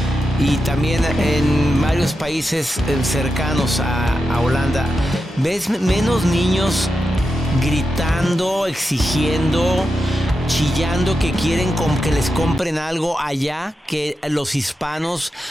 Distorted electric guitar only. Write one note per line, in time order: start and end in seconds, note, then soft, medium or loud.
0.00 0.96 B1 medium
0.00 0.97 F#2 loud
0.00 0.97 B2 loud
0.99 1.88 E2 loud
0.99 1.88 B2 loud
0.99 1.89 E3 loud
1.88 2.01 F#2 medium
1.88 2.01 C#3 medium
2.78 4.05 B1 medium
2.78 4.06 F#2 loud
2.78 4.06 B2 loud
4.06 4.96 E2 loud
4.06 4.97 B2 medium
4.06 4.97 E3 loud
4.97 5.10 F#2 medium
4.97 5.10 C#3 medium
5.87 7.15 B1 medium
5.87 7.16 F#2 loud
5.87 7.16 B2 loud
7.18 8.08 E2 medium
7.18 8.08 B2 loud
7.18 8.08 E3 loud
8.09 8.21 F#2 medium
8.09 8.22 C#3 medium
9.00 10.27 B1 medium
9.00 10.28 F#2 loud
9.00 10.28 B2 loud
10.29 11.19 E2 medium
10.29 11.20 B2 medium
10.29 11.20 E3 loud
11.21 11.33 E2 medium
11.21 11.34 B2 medium
11.34 11.58 D2 medium
11.34 11.58 A2 loud
11.59 11.84 A2 medium
11.59 11.84 E3 loud
11.86 11.98 B1 medium
11.86 11.98 F#2 loud
12.00 12.11 D2 medium
12.00 12.11 A2 loud
12.11 12.58 B1 loud
12.11 12.58 F#2 loud
12.11 12.58 B2 loud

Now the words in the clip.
Y también en varios países cercanos a, a Holanda. ¿Ves menos niños gritando, exigiendo, chillando que quieren que les compren algo allá que los hispanos,